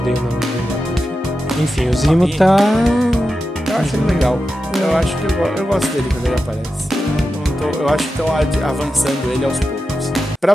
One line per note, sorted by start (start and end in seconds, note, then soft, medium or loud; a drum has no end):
0.00 0.11 C2 loud
0.00 0.16 C4 loud
0.00 0.16 D#4 medium
0.00 0.16 G4 medium
0.00 0.16 A#4 medium
0.00 0.19 D#5 loud
0.16 0.38 C2 loud
0.16 closed hi-hat medium
0.16 muted conga soft
0.30 0.56 C4 medium
0.30 0.56 D#4 medium
0.30 0.56 G4 medium
0.30 0.57 A#4 medium
0.30 0.57 D#5 loud
0.30 closed hi-hat soft
0.30 high conga medium
0.43 snare loud
0.43 clap loud
0.43 muted conga soft
0.58 0.71 C2 loud
0.58 high conga medium
0.69 0.92 F1 medium
0.69 1.57 C4 loud
0.69 1.57 D#4 medium
0.69 1.57 F4 medium
0.69 1.57 G#4 medium
0.69 1.57 D#5 loud
0.69 closed hi-hat medium
0.69 muted conga soft
0.69 low conga medium
0.85 closed hi-hat medium
0.85 high conga medium
0.97 kick loud
0.97 closed hi-hat loud
0.97 muted conga soft
1.24 1.46 F1 loud
1.24 closed hi-hat medium
1.24 high conga medium
1.39 closed hi-hat medium
1.50 1.73 G#1 medium
1.50 snare loud
1.50 clap medium
1.50 muted conga soft
1.50 high conga loud
1.66 closed hi-hat soft
1.66 low conga medium
1.78 2.06 D2 loud
1.78 kick medium
1.78 closed hi-hat medium
1.78 muted conga soft
1.78 high conga medium
1.78 low conga medium
1.93 2.05 C4 loud
1.93 2.05 D#4 medium
1.93 2.05 F4 medium
1.93 2.05 G#4 medium
1.93 2.05 D#5 loud
1.93 kick medium
1.93 closed hi-hat soft
2.05 2.27 G1 loud
2.05 kick loud
2.05 closed hi-hat loud
2.20 closed hi-hat soft
2.32 2.54 G1 loud
2.32 closed hi-hat medium
2.32 muted conga soft
2.47 closed hi-hat soft
2.47 high conga medium
2.59 2.94 A#3 medium
2.59 2.94 D4 medium
2.59 2.94 F4 medium
2.59 2.94 G4 medium
2.59 2.94 D5 loud
2.59 snare loud
2.59 clap loud
2.59 muted conga soft
2.74 2.84 G1 loud
2.74 closed hi-hat soft
2.74 high conga medium
2.86 3.08 G2 loud
2.86 kick medium
2.86 closed hi-hat medium
2.86 muted conga soft
2.86 low conga medium
3.01 closed hi-hat medium
3.01 high conga medium
3.13 3.25 F1 loud
3.13 3.64 C4 medium
3.13 3.65 D#4 medium
3.13 3.65 F4 medium
3.13 3.65 G#4 medium
3.13 3.65 D#5 medium
3.13 kick loud
3.13 closed hi-hat medium
3.29 3.38 F2 medium
3.29 closed hi-hat soft
3.41 closed hi-hat medium
3.41 muted conga soft
3.41 high conga medium
3.55 3.65 D#2 loud
3.55 closed hi-hat medium
3.67 snare loud
3.67 clap medium
3.67 muted conga soft
3.67 high conga loud
3.83 3.92 A#1 medium
3.83 closed hi-hat soft
3.83 low conga medium
3.94 4.07 C2 loud
3.94 4.48 C4 medium
3.94 4.48 D#4 medium
3.94 4.48 G4 medium
3.94 4.48 A#4 medium
3.94 4.02 D5 medium
3.94 closed hi-hat medium
3.94 high conga medium
3.94 low conga medium
4.01 4.25 D#5 loud
4.09 4.19 G1 medium
4.09 kick loud
4.09 closed hi-hat soft
4.21 4.43 C2 loud
4.21 kick loud
4.21 closed hi-hat loud
4.21 muted conga soft
4.36 4.48 C6 medium
4.48 4.70 C2 loud
4.48 4.62 G5 medium
4.48 4.63 A#5 medium
4.48 closed hi-hat medium
4.63 4.89 D#5 medium
4.63 4.89 G5 medium
4.63 closed hi-hat soft
4.63 high conga medium
4.75 snare loud
4.75 clap loud
4.90 5.00 C2 medium
4.90 5.16 C5 medium
4.90 5.01 D#5 medium
4.90 closed hi-hat soft
4.90 high conga medium
5.02 5.24 F1 loud
5.02 5.89 C4 loud
5.02 5.89 D#4 medium
5.02 5.90 F4 medium
5.02 5.90 G#4 medium
5.02 5.90 D#5 loud
5.02 kick loud
5.02 closed hi-hat medium
5.02 low conga medium
5.17 closed hi-hat soft
5.17 high conga medium
5.29 5.42 F2 loud
5.29 kick loud
5.29 closed hi-hat loud
5.44 5.54 G#2 medium
5.44 closed hi-hat soft
5.57 closed hi-hat medium
5.57 muted conga soft
5.57 high conga medium
5.71 5.81 G#1 medium
5.71 closed hi-hat medium
5.83 snare loud
5.83 clap loud
5.83 muted conga soft
5.83 high conga medium
5.99 6.08 C2 medium
5.99 low conga medium
6.10 6.23 F1 loud
6.10 kick loud
6.10 open hi-hat medium
6.10 high conga medium
6.10 low conga medium
6.25 6.39 D2 medium
6.25 6.37 C4 loud
6.25 6.37 D#4 medium
6.25 6.38 F4 medium
6.25 6.38 G#4 medium
6.25 6.38 D#5 loud
6.25 kick medium
6.25 closed hi-hat soft
6.37 6.59 G1 loud
6.37 kick loud
6.37 closed hi-hat loud
6.53 closed hi-hat soft
6.64 6.86 G1 loud
6.64 closed hi-hat medium
6.64 muted conga soft
6.80 closed hi-hat soft
6.80 high conga medium
6.91 7.26 A#3 loud
6.91 7.26 D4 medium
6.91 7.26 F4 medium
6.91 7.27 G4 medium
6.91 7.27 D5 loud
6.91 snare loud
6.91 clap medium
7.07 7.20 G1 loud
7.07 closed hi-hat soft
7.07 high conga medium
7.19 7.41 G2 loud
7.19 kick medium
7.19 closed hi-hat medium
7.19 low conga medium
7.34 closed hi-hat medium
7.34 high conga medium
7.45 7.58 F1 loud
7.45 7.97 C4 medium
7.45 7.97 D#4 medium
7.45 7.97 F4 medium
7.45 7.97 G#4 medium
7.45 7.97 D#5 medium
7.45 kick loud
7.45 closed hi-hat loud
7.61 7.71 F2 loud
7.61 closed hi-hat soft
7.73 closed hi-hat medium
7.73 muted conga soft
7.73 high conga medium
7.88 7.98 C2 medium
7.88 closed hi-hat medium
7.99 snare loud
7.99 clap loud
7.99 muted conga soft
7.99 high conga loud
8.15 8.25 G#1 medium
8.15 closed hi-hat soft
8.15 low conga medium
8.26 8.39 C2 loud
8.26 8.80 C4 medium
8.26 8.81 D#4 medium
8.26 8.81 G4 medium
8.26 8.81 A#4 medium
8.26 8.81 D#5 loud
8.26 closed hi-hat medium
8.26 muted conga soft
8.26 high conga medium
8.26 low conga medium
8.42 8.51 G1 medium
8.42 kick loud
8.42 closed hi-hat soft
8.54 8.76 C2 loud
8.54 kick loud
8.54 closed hi-hat medium
8.69 closed hi-hat soft
8.81 9.03 C2 loud
8.81 closed hi-hat medium
8.95 9.21 C4 medium
8.95 9.21 D#4 medium
8.95 9.21 G4 medium
8.95 9.21 A#4 medium
8.95 9.21 D#5 medium
8.95 closed hi-hat medium
8.95 high conga medium
9.08 snare loud
9.08 clap loud
9.08 muted conga soft
9.23 9.36 C2 medium
9.23 closed hi-hat soft
9.23 high conga medium
9.34 9.57 F1 loud
9.34 10.22 C4 medium
9.34 10.22 D#4 medium
9.34 10.22 F4 medium
9.34 10.22 G#4 medium
9.34 10.22 D#5 loud
9.34 closed hi-hat medium
9.34 muted conga soft
9.34 low conga medium
9.50 closed hi-hat medium
9.50 high conga medium
9.62 kick loud
9.62 closed hi-hat medium
9.62 muted conga soft
9.77 closed hi-hat soft
9.89 10.11 F1 loud
9.89 closed hi-hat medium
9.89 high conga medium
10.04 closed hi-hat medium
10.15 10.36 G#1 medium
10.15 snare loud
10.15 clap medium
10.15 high conga medium
10.31 low conga medium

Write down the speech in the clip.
dei o nome de Daniel pro meu filho. Enfim, o Zimo e- tá. Eu acho ele legal. É. Eu acho que eu, eu gosto dele quando ele aparece. Não, não tô, eu acho que estão avançando ele aos poucos. Pra